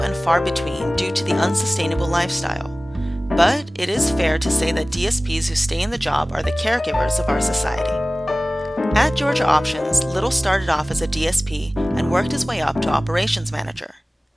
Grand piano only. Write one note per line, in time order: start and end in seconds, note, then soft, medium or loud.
0.00 0.31 G4 medium
0.00 0.77 A#4 medium
0.00 0.31 D5 medium
0.29 0.82 E4 medium
0.29 1.27 G4 medium
0.29 0.81 C5 medium
0.80 1.29 D4 medium
0.80 1.30 E4 medium
0.80 1.27 A#4 medium
1.30 1.44 G3 medium
1.30 1.44 A#3 medium
1.30 1.44 D4 medium
1.30 1.45 E4 medium
1.30 1.82 A4 medium
1.81 3.28 D4 medium
1.81 3.27 E4 soft
1.81 3.26 A#4 medium
3.30 3.44 G3 medium
3.30 3.44 A#3 medium
3.30 3.45 D4 medium
3.30 3.44 E4 medium
3.96 4.26 G3 medium
3.96 4.26 A#3 medium
3.96 4.27 D4 medium
3.96 4.27 E4 medium
4.45 4.76 G3 medium
4.45 4.76 A#3 medium
4.45 4.76 D4 medium
4.45 4.76 E4 medium
6.44 6.76 D5 medium
6.78 6.94 D#5 medium
6.94 7.29 C5 medium
6.94 7.76 D#5 medium
6.94 7.02 A5 medium
7.28 7.42 G3 medium
7.28 7.42 A3 medium
7.28 7.42 C4 medium
7.28 7.42 D#4 medium
7.28 7.79 A4 medium
7.28 7.79 C5 medium
7.28 7.80 F5 loud
7.78 8.28 A4 medium
7.78 8.74 C5 medium
7.78 8.29 D#5 medium
8.28 8.78 A4 medium
8.28 8.79 D5 loud
8.77 8.91 G#3 medium
8.77 8.91 A3 medium
8.77 8.91 C4 medium
8.77 8.92 D#4 medium
8.77 9.74 A4 medium
8.77 9.24 C5 medium
9.28 9.90 D#4 medium
9.28 9.74 B4 medium
9.78 11.23 E4 soft
9.78 11.23 G4 soft
9.78 11.22 C5 medium
11.76 12.38 G3 medium
11.76 12.38 B3 soft
11.76 12.38 D4 soft
11.76 12.38 E4 medium
12.75 12.89 G3 medium
12.75 12.89 A3 medium
12.75 12.89 C#4 medium
12.75 12.89 E4 medium